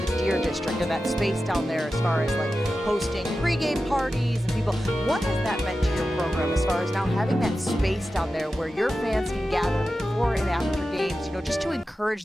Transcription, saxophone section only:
0.08 F#3 D#4 A#4 B4
0.45 F3 C4 D#4 A4
0.68 A3 D#4 F4 C5
1.92 G#3 C#4 F4 A#4
2.28 A#3 F4 G#4 C#5
2.52 G#3 C#4 F4 B4
2.64 G#3 C#4 F4 A#4
3.25 E3 A#3 C#4 G#4
4.86 G#3 D#4 F#4 A#4
5.23 A#3 D#4 F#4 C#5
5.48 G#3 D#4 F#4 B4
5.61 F#3 B3 D#4 A#4
5.85 F#3 B3 D#4 G#4
6.34 G#3 D4 F#4 B4
6.72 F#3 B3 D4 A#4
6.95 F#3 B3 D4 G#4
7.09 D3 A3 C4 F#4

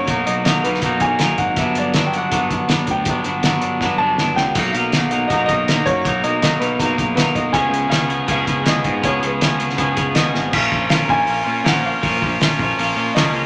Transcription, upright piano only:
Already playing: C#5
0.26 D#5
0.44 D#5
0.64 B4
1.01 G#5
1.38 F#5
1.58 E5
1.78 D5
2.07 G5
2.18 F#5
2.91 G5
3.98 A5
4.36 G5
4.55 F#5
4.73 F5
5.11 F#5
5.28 D#5
5.46 D#5
5.86 C#5
6.24 D#5
6.42 D#5
6.59 B4
7.15 B4
7.35 D#5
7.53 G#5
7.90 F5
8.31 F5
8.68 D#5
9.05 C#5
9.25 B4
10.15 D#5
10.53 F5
10.90 F5
11.04 A#5
11.10 G#5
11.67 F#5
11.86 F5
13.15 D#5

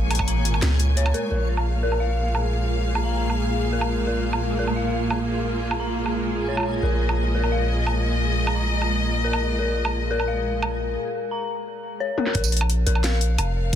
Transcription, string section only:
Already playing: A#2 A#3 F4 G#5
1.31 A#2
1.38 A#3 F4 F5
6.68 D#5
12.88 F5

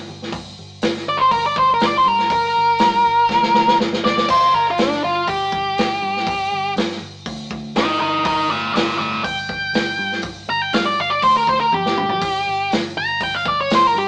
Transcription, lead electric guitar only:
1.09 D5
1.18 C5
1.31 A#4
1.46 D5
1.58 C5
1.74 A#4
1.86 D5
1.97 C5
2.08 A#4
2.32 A#4
4.04 D5
4.30 C5
4.54 A#4
4.71 F4
4.82 D4
5.04 F4
5.28 G4
7.76 A#4 G5
8.00 A#4 G5
8.26 A#4 G5
8.50 D5 F5
8.73 D5 F5
8.98 D5 F5
9.24 G5
10.50 A#5
10.62 G5
10.74 F5
10.86 D5
11.00 F5
11.10 D5
11.23 C5
11.37 A#4
11.49 C5
11.60 A#4
11.74 G4
12.98 A#5
13.23 G5
13.35 F5
13.48 D5
13.61 C#5
13.75 C5
13.87 A#4
13.98 G4

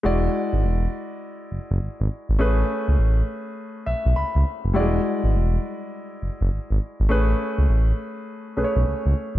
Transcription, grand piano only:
0.03 G#3 E4 F#4 D5
2.39 A3 C#4 G#4 B4
3.86 E5
4.16 B5
4.74 G3 E4 F#4 D5
4.80 G#3
7.09 A3 C#4 G#4 B4
8.57 A3 C#4 G#4 B4
8.64 C#5

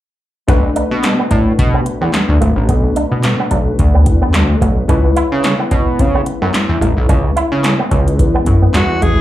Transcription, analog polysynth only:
0.48 A3 D4 F#4 B4
4.88 G#3 C#4 E4 B4

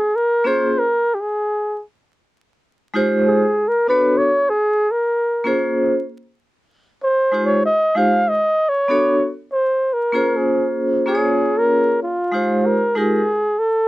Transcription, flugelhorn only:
Already playing: G#4
0.16 A#4
0.47 C5
0.79 A#4
1.14 G4
1.21 G#4
3.27 G#4
3.68 A#4
3.89 B4
4.18 C#5
4.49 G#4
4.91 A#4
7.03 C5
7.46 C#5
7.66 D#5
7.97 F5
8.28 D#5
8.69 C#5
9.51 C5
9.93 A#4
10.36 G#4
11.08 G#4
11.58 A#4
12.03 F4
12.66 A#4
12.97 G#4
13.59 A4

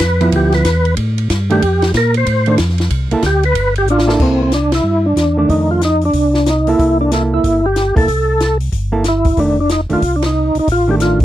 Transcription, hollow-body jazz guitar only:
0.21 F3 B3 E4
1.50 D#3 A3 D4
2.47 D#3 A3 D4
3.12 A#3 E4 A4
4.07 A#3 E4 A4
5.37 D#3 A3 D4
6.67 A#3 E4 A4
7.12 A#3 E4 A4
7.96 A#3 E4 A4
8.92 A#3 E4 A4
9.37 D#3 A3 D4
9.90 D#3 A3 D4
10.88 D#3 A3 D4

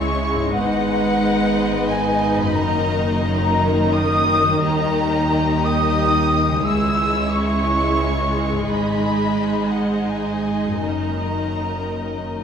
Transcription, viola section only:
Already playing: G#3 E4
0.53 D#4
2.55 D#3
4.61 D#4
6.66 G#3 E4
8.69 D#4
10.83 D#3

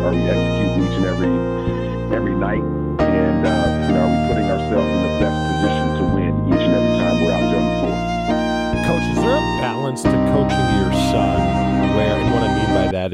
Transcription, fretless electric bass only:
Already playing: A#1
1.67 A#1
2.55 D2
2.99 D#2
3.65 D#2
4.31 D#2
5.20 D#2
6.08 G#1
6.53 A#1
8.73 A#1
10.05 C2
10.71 C2
11.37 C2
12.25 C2

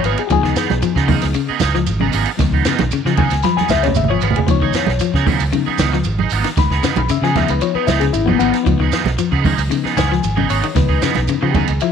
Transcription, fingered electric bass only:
0.03 G#1
0.30 C#2
0.70 B1
0.96 C#3
1.23 C#2
1.50 muted fingered electric bass stroke
1.62 C#2
1.88 G#1
2.14 G#1
2.39 C#2
2.81 B1
3.05 C#3
3.31 C#2
3.57 muted fingered electric bass stroke
3.69 C#2
3.96 G#1
4.21 G#1
4.48 C#2
4.88 B1
5.14 C#3
5.40 C#2
5.67 muted fingered electric bass stroke
5.80 C#2
6.05 G#1
6.32 G#1
6.57 C#2
6.96 B1
7.22 C#3
7.49 C#2
7.75 muted fingered electric bass stroke
7.88 C#2
8.13 G#1
8.39 G#1
8.66 C#2
9.04 B1
9.32 C#3
9.58 C#2
9.85 muted fingered electric bass stroke
9.97 C#2
10.23 G#1
10.50 G#1
10.76 C#2
11.16 B1
11.43 C#3
11.68 C#2

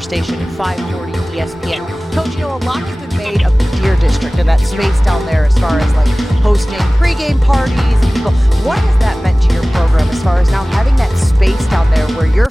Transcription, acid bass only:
0.15 F2
0.40 F2
0.65 F2
0.78 F3
0.89 G2
1.14 F2
1.38 F2
1.63 F2
1.76 F3
1.88 G2
2.12 F2
2.37 F2
2.61 F2
2.75 F3
2.86 G2
3.11 F2
3.35 G2
3.60 G2
3.73 G3
3.84 A2
4.09 G2
4.34 G2
4.58 G2
4.71 G3
4.83 A2
5.07 G2
5.32 G2
5.56 G2
5.70 G3
5.81 A2
6.06 G2
6.30 G2
6.55 G2
6.68 G3
6.80 A2
7.04 G2
7.29 F2
7.53 F2
7.67 F3
7.78 G2
8.03 F2
8.27 F2
8.52 F2
8.65 F3
8.76 G2
9.01 F2
9.25 F2
9.50 F2
9.63 F3
9.75 G2
9.99 F2
10.24 F2
10.48 C3
10.61 F2
10.73 G2
10.98 F2
11.11 F2
11.22 G2
11.47 G2
11.60 G3
11.71 G3
11.96 G2
12.20 G2

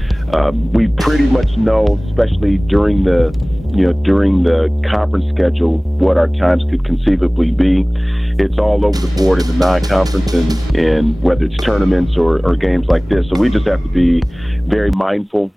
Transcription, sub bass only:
0.10 A1
1.43 A1
3.64 D2
4.96 D2
5.84 D2
6.72 F1
7.17 A#1
8.49 A#1
10.70 A1
12.01 A1
12.90 A1
13.78 F1
14.22 A#1

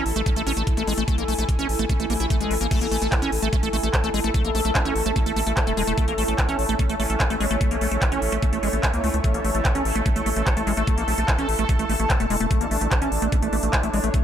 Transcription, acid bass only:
0.16 A3
0.26 A3
0.36 A3
0.47 C#4
0.57 A3
0.77 A3
0.87 G#3
0.98 A3
1.08 A3
1.18 A#3
1.28 A3
1.38 A3
1.59 C#4
1.79 A3
1.90 A3
2.00 A3
2.10 A#3
2.20 E4
2.30 A3
2.40 G#3
2.51 A3
2.61 A#3
2.71 A3
2.81 A#3
2.91 A3
3.02 A3
3.22 C#4
3.42 A3
3.53 A3
3.63 A3
3.73 A3
3.83 A3
4.04 A3
4.14 G#3
4.24 A3
4.34 A3
4.45 A#3
4.55 A3
4.65 A3
4.85 C#4
5.06 A3
5.16 A3
5.26 A3
5.36 A3
5.47 A3
5.67 A3
5.77 G#3
5.87 A3
5.98 A3
6.08 A#3
6.18 A3
6.28 A3
6.49 C#4
6.69 A3
6.79 A3
6.89 A3
7.00 A3
7.10 A3
7.30 A3
7.40 G#3
7.51 A3
7.61 A3
7.71 A#3
7.81 A3
7.91 A3
8.12 C#4
8.32 A3
8.42 A3
8.53 A3
8.63 G#3
8.73 A3
8.94 A#3
9.04 A3
9.14 A3
9.24 A3
9.34 A#3
9.44 A3
9.55 A3
9.75 C#4
9.96 A3
10.06 A3
10.16 A3
10.26 A3
10.36 A3
10.57 A3
10.67 G#3
10.77 A3
10.87 A3
10.98 A#3
11.08 A3
11.18 A3
11.38 C#4
11.59 A3
11.69 A3
11.79 A3
11.89 A3
12.00 A3
12.20 A3
12.30 G#3
12.40 A3
12.51 A3
12.61 A#3
12.71 A3
12.81 A3
13.02 C#4
13.22 A3
13.32 A3
13.42 A3
13.53 A3
13.63 A3
13.83 A3
13.94 G#3
14.04 A3
14.14 A3

